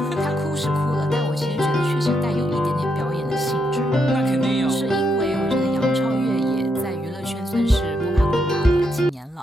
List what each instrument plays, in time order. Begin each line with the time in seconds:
Already playing: steel-string acoustic guitar D2 D3 B3 F4 G4
0.16 steel-string acoustic guitar G2 G4
0.63 steel-string acoustic guitar D3
0.93 steel-string acoustic guitar G4
1.10 steel-string acoustic guitar D2 A#4
1.42 steel-string acoustic guitar A#4
1.58 steel-string acoustic guitar D3 G4
1.74 steel-string acoustic guitar F4
2.05 steel-string acoustic guitar G2 B3
2.34 steel-string acoustic guitar B3
2.52 steel-string acoustic guitar D3
2.83 steel-string acoustic guitar G4
2.98 steel-string acoustic guitar D2
3.31 steel-string acoustic guitar G4
3.47 steel-string acoustic guitar D3
3.76 steel-string acoustic guitar B3
3.92 steel-string acoustic guitar C3 D4
4.08 steel-string acoustic guitar C4
4.22 steel-string acoustic guitar G3
4.41 steel-string acoustic guitar G3 C4
4.70 steel-string acoustic guitar G4
4.88 steel-string acoustic guitar G2 G4
5.20 steel-string acoustic guitar E4
5.34 steel-string acoustic guitar G3
5.51 steel-string acoustic guitar C4
5.63 steel-string acoustic guitar G3
5.80 steel-string acoustic guitar C3 C4
6.10 steel-string acoustic guitar G3
6.28 steel-string acoustic guitar G3
6.75 steel-string acoustic guitar G2
7.23 steel-string acoustic guitar G3
7.53 steel-string acoustic guitar A#3
7.70 steel-string acoustic guitar G2 G4, kick
8.00 steel-string acoustic guitar F4
8.18 steel-string acoustic guitar D3, kick
8.33 steel-string acoustic guitar A#4
8.47 steel-string acoustic guitar F4 G4
8.65 steel-string acoustic guitar D2 F4, kick
8.81 steel-string acoustic guitar G4
8.98 steel-string acoustic guitar F4